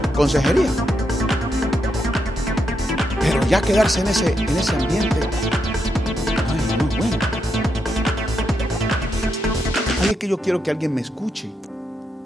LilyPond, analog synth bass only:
\new Staff \with { instrumentName = "Analog synth bass" } { \clef bass \time 4/4 \key a \minor \tempo 4 = 142 r16 a,,16 a,,16 a,,16 r16 bes,,16 a,,16 a,,16 r16 a,,16 a,,16 a,,16 r16 a,,16 a,,16 a,,16 | r16 a,,16 a,,16 a,,16 r16 e,,16 e,,16 e,,16 r16 e,,16 e,,16 e,,16 r16 a,,16 a,,16 a,,16 | r16 a,,16 a,,16 a,,16 r16 bes,,16 a,,16 a,,16 r16 a,,16 a,,16 a,,16 r16 a,,16 a,,16 a,,16 | r16 a,,16 a,,16 a,,16 r16 e,,16 e,,16 e,,16 r16 e,,16 e,,16 e,,16 r16 a,,16 a,,16 a,,16 |
r16 a,,16 a,,16 a,,16 r16 bes,,16 a,,16 a,,16 r16 a,,16 a,,16 a,,16 r16 a,,16 a,,16 a,,16 | r16 a,,16 a,,16 a,,16 r16 e,,16 e,,16 e,,16 r16 e,,16 e,,16 e,,16 r16 c,16 c,16 c,16 | }